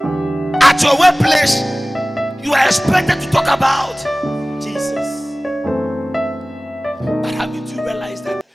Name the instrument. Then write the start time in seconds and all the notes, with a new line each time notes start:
grand piano
Already playing: E5
0.03 E2 D3 G3 G4
0.54 F#5
1.25 C#5 G5
1.42 A2 G3 B3
1.46 C#3
1.95 E5
2.17 E5
2.65 F#4 D5
2.84 D2 C#3 F#3 E4
3.35 E5
4.05 D5
4.23 D3 A3 F#4
4.75 C#5
4.96 E5
5.45 C#5
5.64 F#2 E3 A3 C4 A4 C5
6.14 E5
6.84 D5
7.00 B2 D#3
7.07 A3 D#4 A4 D#5
7.78 D#5
8.26 F#4 G4 D5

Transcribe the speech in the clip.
At your workplace, you are expected to talk about. Jesus. But haven't you realized that